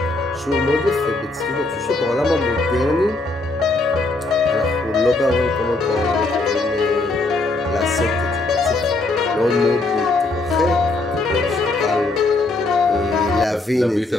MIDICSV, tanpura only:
0, 0, Header, 1, 2, 480
1, 0, Start_track
1, 0, Tempo, 340329
1, 1700, Time_signature, 4, 2, 24, 8
1, 9840, Tempo, 330943
1, 19211, End_track
2, 0, Start_track
2, 0, Title_t, "Tanpura"
2, 0, Program_c, 0, 104
2, 0, Note_on_c, 0, 37, 59
2, 0, Note_on_c, 0, 44, 54
2, 0, Note_on_c, 0, 49, 56
2, 480, Note_off_c, 0, 49, 0
2, 480, Note_on_c, 0, 49, 58
2, 1107, Note_off_c, 0, 49, 0
2, 1107, Note_on_c, 0, 49, 59
2, 1766, Note_off_c, 0, 37, 0
2, 1771, Note_on_c, 0, 37, 55
2, 2422, Note_off_c, 0, 44, 0
2, 2427, Note_on_c, 0, 44, 60
2, 3084, Note_off_c, 0, 49, 0
2, 3084, Note_on_c, 0, 49, 62
2, 3730, Note_off_c, 0, 49, 0
2, 3730, Note_on_c, 0, 49, 61
2, 4355, Note_off_c, 0, 37, 0
2, 4360, Note_on_c, 0, 37, 56
2, 5010, Note_off_c, 0, 44, 0
2, 5016, Note_on_c, 0, 44, 61
2, 5669, Note_off_c, 0, 49, 0
2, 5669, Note_on_c, 0, 49, 57
2, 6314, Note_off_c, 0, 49, 0
2, 6314, Note_on_c, 0, 49, 58
2, 6931, Note_off_c, 0, 37, 0
2, 6936, Note_on_c, 0, 37, 56
2, 7470, Note_off_c, 0, 44, 0
2, 7475, Note_on_c, 0, 44, 59
2, 8133, Note_off_c, 0, 49, 0
2, 8133, Note_on_c, 0, 49, 64
2, 8764, Note_off_c, 0, 49, 0
2, 8764, Note_on_c, 0, 49, 60
2, 9389, Note_off_c, 0, 37, 0
2, 9394, Note_on_c, 0, 37, 68
2, 10010, Note_off_c, 0, 44, 0
2, 10015, Note_on_c, 0, 44, 63
2, 10668, Note_off_c, 0, 49, 0
2, 10668, Note_on_c, 0, 49, 64
2, 11329, Note_off_c, 0, 49, 0
2, 11329, Note_on_c, 0, 49, 64
2, 11968, Note_off_c, 0, 37, 0
2, 11974, Note_on_c, 0, 37, 68
2, 12604, Note_off_c, 0, 44, 0
2, 12610, Note_on_c, 0, 44, 67
2, 13289, Note_off_c, 0, 49, 0
2, 13289, Note_on_c, 0, 49, 70
2, 13926, Note_off_c, 0, 49, 0
2, 13926, Note_on_c, 0, 49, 64
2, 14560, Note_off_c, 0, 37, 0
2, 14565, Note_on_c, 0, 37, 72
2, 15211, Note_off_c, 0, 44, 0
2, 15217, Note_on_c, 0, 44, 62
2, 15860, Note_off_c, 0, 49, 0
2, 15860, Note_on_c, 0, 49, 67
2, 16510, Note_off_c, 0, 49, 0
2, 16510, Note_on_c, 0, 49, 62
2, 17137, Note_off_c, 0, 37, 0
2, 17143, Note_on_c, 0, 37, 62
2, 17785, Note_off_c, 0, 44, 0
2, 17791, Note_on_c, 0, 44, 61
2, 18411, Note_off_c, 0, 49, 0
2, 18411, Note_on_c, 0, 49, 68
2, 19055, Note_off_c, 0, 49, 0
2, 19055, Note_on_c, 0, 49, 64
2, 19211, Note_off_c, 0, 37, 0
2, 19211, Note_off_c, 0, 44, 0
2, 19211, Note_off_c, 0, 49, 0
2, 19211, End_track
0, 0, End_of_file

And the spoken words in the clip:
שיעור מאוד יפה בציטוט, אני חושב שבעולם המודרני, אנחנו לא בהרבה מקומות בעולם יכולים אה, לעשות את זה, אתה צריך מאוד מאוד להתרחק כדי שתוכל אה, להבין להביא את את זה.